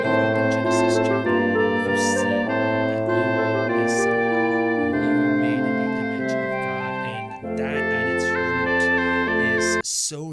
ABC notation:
X:1
M:4/4
L:1/16
Q:1/4=98
K:F
V:1 name="Flute"
a2 a2 a2 a2 b2 b2 b2 b2 | a4 a4 g8 | f4 f2 a f e2 g2 a2 g a | f4 a12 |]
V:2 name="Oboe"
c2 c2 c2 c2 d2 d2 d2 d2 | c4 c4 d8 | c4 c4 c6 z2 | z2 A4 c2 d2 c2 d2 c2 |]
V:3 name="Clarinet"
z4 F2 A G F2 A2 B2 c d | z4 F2 A G F2 G2 E3 D | D4 C8 z4 | A2 G2 F2 A2 A4 F4 |]
V:4 name="French horn"
C2 C2 C2 C2 B,2 B,2 B,2 B,2 | C4 C4 B,8 | A,4 A,4 G,6 z2 | A,4 C8 A,4 |]
V:5 name="Bassoon" clef=bass
A,,4 A,,4 G,,4 G,,4 | A,,8 B,,8 | C,8 C,6 z2 | F,,16 |]